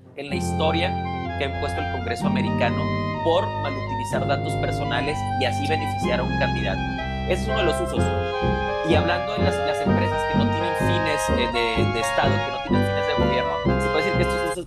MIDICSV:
0, 0, Header, 1, 5, 480
1, 0, Start_track
1, 0, Key_signature, -4, "minor"
1, 0, Tempo, 476569
1, 318, Time_signature, 4, 2, 24, 8
1, 14658, End_track
2, 0, Start_track
2, 0, Title_t, "Violin"
2, 0, Program_c, 0, 40
2, 314, Note_on_c, 0, 79, 60
2, 1262, Note_on_c, 0, 77, 58
2, 1278, Note_off_c, 0, 79, 0
2, 2229, Note_on_c, 0, 82, 61
2, 2244, Note_off_c, 0, 77, 0
2, 2703, Note_on_c, 0, 84, 69
2, 2718, Note_off_c, 0, 82, 0
2, 3178, Note_off_c, 0, 84, 0
2, 3184, Note_on_c, 0, 82, 71
2, 3674, Note_on_c, 0, 84, 69
2, 3690, Note_off_c, 0, 82, 0
2, 3906, Note_off_c, 0, 84, 0
2, 3912, Note_on_c, 0, 82, 65
2, 4146, Note_on_c, 0, 77, 70
2, 4161, Note_off_c, 0, 82, 0
2, 5109, Note_on_c, 0, 79, 72
2, 5124, Note_off_c, 0, 77, 0
2, 6077, Note_on_c, 0, 80, 75
2, 6092, Note_off_c, 0, 79, 0
2, 7033, Note_on_c, 0, 76, 57
2, 7048, Note_off_c, 0, 80, 0
2, 7763, Note_off_c, 0, 76, 0
2, 7995, Note_on_c, 0, 80, 69
2, 8923, Note_off_c, 0, 80, 0
2, 8967, Note_on_c, 0, 77, 64
2, 9924, Note_on_c, 0, 82, 79
2, 9939, Note_off_c, 0, 77, 0
2, 10868, Note_off_c, 0, 82, 0
2, 10874, Note_on_c, 0, 82, 76
2, 11828, Note_on_c, 0, 80, 82
2, 11843, Note_off_c, 0, 82, 0
2, 12775, Note_off_c, 0, 80, 0
2, 12781, Note_on_c, 0, 83, 84
2, 13748, Note_on_c, 0, 84, 81
2, 13763, Note_off_c, 0, 83, 0
2, 14658, Note_off_c, 0, 84, 0
2, 14658, End_track
3, 0, Start_track
3, 0, Title_t, "Bandoneon"
3, 0, Program_c, 1, 23
3, 1060, Note_on_c, 1, 84, 58
3, 1274, Note_off_c, 1, 84, 0
3, 1303, Note_on_c, 1, 80, 57
3, 1406, Note_off_c, 1, 80, 0
3, 1544, Note_on_c, 1, 80, 56
3, 1769, Note_on_c, 1, 79, 60
3, 1779, Note_off_c, 1, 80, 0
3, 1988, Note_off_c, 1, 79, 0
3, 2019, Note_on_c, 1, 77, 53
3, 2122, Note_off_c, 1, 77, 0
3, 2247, Note_on_c, 1, 79, 59
3, 2353, Note_off_c, 1, 79, 0
3, 2485, Note_on_c, 1, 75, 56
3, 3878, Note_off_c, 1, 75, 0
3, 4879, Note_on_c, 1, 83, 67
3, 5323, Note_off_c, 1, 83, 0
3, 5346, Note_on_c, 1, 79, 59
3, 5573, Note_off_c, 1, 79, 0
3, 5593, Note_on_c, 1, 79, 63
3, 5816, Note_off_c, 1, 79, 0
3, 5833, Note_on_c, 1, 83, 67
3, 5941, Note_off_c, 1, 83, 0
3, 6093, Note_on_c, 1, 84, 83
3, 6197, Note_off_c, 1, 84, 0
3, 6330, Note_on_c, 1, 80, 75
3, 6816, Note_on_c, 1, 79, 59
3, 6818, Note_off_c, 1, 80, 0
3, 7537, Note_on_c, 1, 76, 51
3, 7539, Note_on_c, 1, 72, 55
3, 7553, Note_off_c, 1, 79, 0
3, 7568, Note_on_c, 1, 79, 71
3, 7885, Note_off_c, 1, 79, 0
3, 7916, Note_off_c, 1, 76, 0
3, 7931, Note_on_c, 1, 76, 56
3, 7975, Note_off_c, 1, 76, 0
3, 7982, Note_off_c, 1, 72, 0
3, 8022, Note_on_c, 1, 68, 51
3, 8023, Note_on_c, 1, 72, 49
3, 8048, Note_on_c, 1, 77, 65
3, 8365, Note_off_c, 1, 77, 0
3, 8366, Note_off_c, 1, 72, 0
3, 8381, Note_on_c, 1, 72, 53
3, 8399, Note_on_c, 1, 79, 61
3, 8743, Note_on_c, 1, 74, 51
3, 8755, Note_off_c, 1, 79, 0
3, 8767, Note_on_c, 1, 80, 71
3, 8936, Note_off_c, 1, 72, 0
3, 8937, Note_off_c, 1, 68, 0
3, 9307, Note_off_c, 1, 80, 0
3, 9380, Note_on_c, 1, 80, 70
3, 9422, Note_off_c, 1, 80, 0
3, 9447, Note_off_c, 1, 74, 0
3, 9462, Note_on_c, 1, 74, 53
3, 9467, Note_on_c, 1, 68, 52
3, 9483, Note_on_c, 1, 77, 76
3, 9901, Note_off_c, 1, 74, 0
3, 9904, Note_off_c, 1, 68, 0
3, 9949, Note_on_c, 1, 70, 57
3, 9951, Note_on_c, 1, 75, 52
3, 9959, Note_off_c, 1, 77, 0
3, 9967, Note_on_c, 1, 79, 75
3, 10066, Note_off_c, 1, 79, 0
3, 10169, Note_off_c, 1, 75, 0
3, 10184, Note_on_c, 1, 75, 57
3, 10186, Note_on_c, 1, 79, 60
3, 10204, Note_on_c, 1, 82, 71
3, 10631, Note_off_c, 1, 82, 0
3, 10655, Note_off_c, 1, 75, 0
3, 10670, Note_on_c, 1, 75, 55
3, 10677, Note_on_c, 1, 72, 58
3, 10686, Note_on_c, 1, 80, 73
3, 10853, Note_off_c, 1, 79, 0
3, 10855, Note_off_c, 1, 70, 0
3, 11343, Note_off_c, 1, 80, 0
3, 11410, Note_on_c, 1, 82, 83
3, 11440, Note_off_c, 1, 82, 0
3, 11470, Note_on_c, 1, 85, 56
3, 11492, Note_off_c, 1, 85, 0
3, 11516, Note_on_c, 1, 84, 71
3, 11562, Note_off_c, 1, 84, 0
3, 11574, Note_off_c, 1, 75, 0
3, 11578, Note_off_c, 1, 72, 0
3, 11620, Note_on_c, 1, 77, 62
3, 11632, Note_on_c, 1, 85, 80
3, 12088, Note_off_c, 1, 77, 0
3, 12098, Note_on_c, 1, 73, 55
3, 12103, Note_on_c, 1, 77, 54
3, 12108, Note_off_c, 1, 85, 0
3, 12110, Note_on_c, 1, 82, 85
3, 12540, Note_off_c, 1, 82, 0
3, 12583, Note_on_c, 1, 80, 68
3, 12685, Note_off_c, 1, 80, 0
3, 12764, Note_off_c, 1, 73, 0
3, 12767, Note_off_c, 1, 77, 0
3, 12822, Note_on_c, 1, 71, 54
3, 12824, Note_on_c, 1, 74, 55
3, 12831, Note_on_c, 1, 79, 77
3, 13261, Note_off_c, 1, 79, 0
3, 13306, Note_on_c, 1, 77, 73
3, 13515, Note_off_c, 1, 77, 0
3, 13546, Note_on_c, 1, 76, 59
3, 13647, Note_off_c, 1, 76, 0
3, 13729, Note_off_c, 1, 71, 0
3, 13730, Note_off_c, 1, 74, 0
3, 13778, Note_on_c, 1, 72, 54
3, 13779, Note_on_c, 1, 68, 60
3, 13782, Note_on_c, 1, 77, 83
3, 14658, Note_off_c, 1, 68, 0
3, 14658, Note_off_c, 1, 72, 0
3, 14658, Note_off_c, 1, 77, 0
3, 14658, End_track
4, 0, Start_track
4, 0, Title_t, "Nylon-string guitar"
4, 0, Program_c, 2, 24
4, 301, Note_on_c, 2, 48, 46
4, 314, Note_on_c, 2, 53, 50
4, 322, Note_on_c, 2, 56, 51
4, 330, Note_on_c, 2, 60, 55
4, 337, Note_on_c, 2, 65, 53
4, 1262, Note_off_c, 2, 48, 0
4, 1268, Note_off_c, 2, 53, 0
4, 1272, Note_off_c, 2, 56, 0
4, 1276, Note_off_c, 2, 60, 0
4, 1280, Note_off_c, 2, 65, 0
4, 2213, Note_on_c, 2, 51, 54
4, 2229, Note_on_c, 2, 55, 56
4, 2238, Note_on_c, 2, 58, 55
4, 2250, Note_on_c, 2, 63, 61
4, 2251, Note_on_c, 2, 67, 54
4, 3174, Note_off_c, 2, 51, 0
4, 3182, Note_off_c, 2, 55, 0
4, 3187, Note_off_c, 2, 58, 0
4, 3193, Note_off_c, 2, 63, 0
4, 3193, Note_off_c, 2, 67, 0
4, 4131, Note_on_c, 2, 49, 56
4, 4148, Note_on_c, 2, 51, 63
4, 4154, Note_on_c, 2, 56, 61
4, 4169, Note_on_c, 2, 63, 64
4, 4173, Note_on_c, 2, 65, 60
4, 5093, Note_off_c, 2, 49, 0
4, 5101, Note_off_c, 2, 51, 0
4, 5104, Note_off_c, 2, 56, 0
4, 5111, Note_off_c, 2, 63, 0
4, 5113, Note_off_c, 2, 65, 0
4, 6053, Note_on_c, 2, 48, 61
4, 6062, Note_on_c, 2, 53, 57
4, 6071, Note_on_c, 2, 56, 60
4, 6079, Note_on_c, 2, 60, 64
4, 6081, Note_on_c, 2, 65, 67
4, 7018, Note_off_c, 2, 48, 0
4, 7022, Note_off_c, 2, 53, 0
4, 7026, Note_off_c, 2, 56, 0
4, 7030, Note_off_c, 2, 60, 0
4, 7032, Note_off_c, 2, 65, 0
4, 8009, Note_on_c, 2, 48, 58
4, 8015, Note_on_c, 2, 53, 63
4, 8018, Note_on_c, 2, 56, 64
4, 8019, Note_on_c, 2, 60, 60
4, 8022, Note_on_c, 2, 65, 64
4, 8100, Note_off_c, 2, 48, 0
4, 8102, Note_off_c, 2, 53, 0
4, 8104, Note_off_c, 2, 56, 0
4, 8105, Note_off_c, 2, 60, 0
4, 8106, Note_off_c, 2, 65, 0
4, 8477, Note_on_c, 2, 53, 56
4, 8478, Note_on_c, 2, 48, 61
4, 8487, Note_on_c, 2, 56, 64
4, 8490, Note_on_c, 2, 60, 65
4, 8491, Note_on_c, 2, 65, 63
4, 8574, Note_off_c, 2, 53, 0
4, 8575, Note_off_c, 2, 48, 0
4, 8579, Note_off_c, 2, 56, 0
4, 8581, Note_off_c, 2, 60, 0
4, 8581, Note_off_c, 2, 65, 0
4, 8956, Note_on_c, 2, 53, 62
4, 8960, Note_on_c, 2, 56, 67
4, 8964, Note_on_c, 2, 62, 72
4, 8968, Note_on_c, 2, 65, 70
4, 9054, Note_off_c, 2, 53, 0
4, 9055, Note_off_c, 2, 56, 0
4, 9058, Note_off_c, 2, 62, 0
4, 9059, Note_off_c, 2, 65, 0
4, 9437, Note_on_c, 2, 53, 68
4, 9443, Note_on_c, 2, 56, 64
4, 9448, Note_on_c, 2, 65, 72
4, 9449, Note_on_c, 2, 62, 68
4, 9533, Note_off_c, 2, 53, 0
4, 9536, Note_off_c, 2, 56, 0
4, 9539, Note_off_c, 2, 62, 0
4, 9539, Note_off_c, 2, 65, 0
4, 9923, Note_on_c, 2, 55, 65
4, 9924, Note_on_c, 2, 58, 64
4, 9925, Note_on_c, 2, 51, 62
4, 9930, Note_on_c, 2, 67, 75
4, 9932, Note_on_c, 2, 63, 71
4, 10016, Note_off_c, 2, 55, 0
4, 10017, Note_off_c, 2, 51, 0
4, 10017, Note_off_c, 2, 58, 0
4, 10020, Note_off_c, 2, 67, 0
4, 10021, Note_off_c, 2, 63, 0
4, 10407, Note_on_c, 2, 51, 66
4, 10413, Note_on_c, 2, 55, 71
4, 10416, Note_on_c, 2, 58, 71
4, 10420, Note_on_c, 2, 63, 62
4, 10423, Note_on_c, 2, 67, 69
4, 10497, Note_off_c, 2, 51, 0
4, 10500, Note_off_c, 2, 55, 0
4, 10501, Note_off_c, 2, 58, 0
4, 10503, Note_off_c, 2, 63, 0
4, 10505, Note_off_c, 2, 67, 0
4, 10875, Note_on_c, 2, 51, 70
4, 10877, Note_on_c, 2, 56, 73
4, 10882, Note_on_c, 2, 60, 76
4, 10888, Note_on_c, 2, 68, 73
4, 10970, Note_off_c, 2, 51, 0
4, 10971, Note_off_c, 2, 56, 0
4, 10974, Note_off_c, 2, 60, 0
4, 10977, Note_off_c, 2, 68, 0
4, 11366, Note_on_c, 2, 51, 65
4, 11367, Note_on_c, 2, 56, 69
4, 11374, Note_on_c, 2, 60, 74
4, 11376, Note_on_c, 2, 68, 76
4, 11455, Note_off_c, 2, 51, 0
4, 11455, Note_off_c, 2, 56, 0
4, 11459, Note_off_c, 2, 60, 0
4, 11460, Note_off_c, 2, 68, 0
4, 11841, Note_on_c, 2, 49, 68
4, 11842, Note_on_c, 2, 51, 68
4, 11848, Note_on_c, 2, 63, 75
4, 11850, Note_on_c, 2, 65, 70
4, 11851, Note_on_c, 2, 56, 72
4, 11931, Note_off_c, 2, 49, 0
4, 11931, Note_off_c, 2, 51, 0
4, 11934, Note_off_c, 2, 63, 0
4, 11936, Note_off_c, 2, 56, 0
4, 11936, Note_off_c, 2, 65, 0
4, 12310, Note_on_c, 2, 49, 59
4, 12314, Note_on_c, 2, 51, 68
4, 12322, Note_on_c, 2, 63, 65
4, 12323, Note_on_c, 2, 56, 67
4, 12323, Note_on_c, 2, 65, 75
4, 12404, Note_off_c, 2, 49, 0
4, 12406, Note_off_c, 2, 51, 0
4, 12410, Note_off_c, 2, 56, 0
4, 12410, Note_off_c, 2, 63, 0
4, 12411, Note_off_c, 2, 65, 0
4, 12783, Note_on_c, 2, 55, 62
4, 12795, Note_on_c, 2, 59, 72
4, 12796, Note_on_c, 2, 65, 74
4, 12880, Note_off_c, 2, 55, 0
4, 12885, Note_off_c, 2, 59, 0
4, 12886, Note_off_c, 2, 65, 0
4, 13262, Note_on_c, 2, 55, 61
4, 13265, Note_on_c, 2, 59, 71
4, 13275, Note_on_c, 2, 65, 75
4, 13360, Note_off_c, 2, 55, 0
4, 13361, Note_off_c, 2, 59, 0
4, 13366, Note_off_c, 2, 65, 0
4, 13747, Note_on_c, 2, 53, 65
4, 13751, Note_on_c, 2, 48, 62
4, 13756, Note_on_c, 2, 56, 69
4, 13762, Note_on_c, 2, 60, 69
4, 13762, Note_on_c, 2, 65, 70
4, 13842, Note_off_c, 2, 53, 0
4, 13844, Note_off_c, 2, 48, 0
4, 13846, Note_off_c, 2, 56, 0
4, 13849, Note_off_c, 2, 60, 0
4, 13849, Note_off_c, 2, 65, 0
4, 14230, Note_on_c, 2, 48, 58
4, 14231, Note_on_c, 2, 53, 60
4, 14234, Note_on_c, 2, 56, 64
4, 14242, Note_on_c, 2, 60, 62
4, 14244, Note_on_c, 2, 65, 64
4, 14323, Note_off_c, 2, 48, 0
4, 14324, Note_off_c, 2, 53, 0
4, 14326, Note_off_c, 2, 56, 0
4, 14329, Note_off_c, 2, 60, 0
4, 14331, Note_off_c, 2, 65, 0
4, 14658, End_track
5, 0, Start_track
5, 0, Title_t, "Double bass"
5, 0, Program_c, 3, 43
5, 310, Note_on_c, 3, 41, 49
5, 1228, Note_off_c, 3, 41, 0
5, 1273, Note_on_c, 3, 41, 44
5, 2188, Note_off_c, 3, 41, 0
5, 2230, Note_on_c, 3, 31, 51
5, 3144, Note_off_c, 3, 31, 0
5, 3194, Note_on_c, 3, 32, 51
5, 4105, Note_off_c, 3, 32, 0
5, 4153, Note_on_c, 3, 32, 55
5, 5065, Note_off_c, 3, 32, 0
5, 5113, Note_on_c, 3, 31, 56
5, 6026, Note_off_c, 3, 31, 0
5, 6078, Note_on_c, 3, 36, 54
5, 6991, Note_off_c, 3, 36, 0
5, 7036, Note_on_c, 3, 36, 55
5, 7958, Note_off_c, 3, 36, 0
5, 8007, Note_on_c, 3, 41, 67
5, 8209, Note_off_c, 3, 41, 0
5, 8482, Note_on_c, 3, 36, 64
5, 8687, Note_off_c, 3, 36, 0
5, 8969, Note_on_c, 3, 41, 68
5, 9171, Note_off_c, 3, 41, 0
5, 9440, Note_on_c, 3, 41, 67
5, 9645, Note_off_c, 3, 41, 0
5, 9925, Note_on_c, 3, 31, 73
5, 10128, Note_off_c, 3, 31, 0
5, 10408, Note_on_c, 3, 31, 70
5, 10608, Note_off_c, 3, 31, 0
5, 10884, Note_on_c, 3, 32, 72
5, 11085, Note_off_c, 3, 32, 0
5, 11363, Note_on_c, 3, 39, 71
5, 11564, Note_off_c, 3, 39, 0
5, 11840, Note_on_c, 3, 32, 68
5, 12040, Note_off_c, 3, 32, 0
5, 12315, Note_on_c, 3, 32, 73
5, 12517, Note_off_c, 3, 32, 0
5, 12787, Note_on_c, 3, 31, 71
5, 12992, Note_off_c, 3, 31, 0
5, 13270, Note_on_c, 3, 38, 67
5, 13475, Note_off_c, 3, 38, 0
5, 13750, Note_on_c, 3, 36, 75
5, 13954, Note_off_c, 3, 36, 0
5, 14230, Note_on_c, 3, 36, 65
5, 14435, Note_off_c, 3, 36, 0
5, 14658, End_track
0, 0, End_of_file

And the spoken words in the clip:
en la historia que ha impuesto el Congreso americano por malutilizar datos personales y así beneficiar a un candidato. Ese es uno de los usos. Y hablando en las, las empresas que no tienen fines eh, de, de, Estado, que no tienen fines de gobierno, se puede decir que estos usos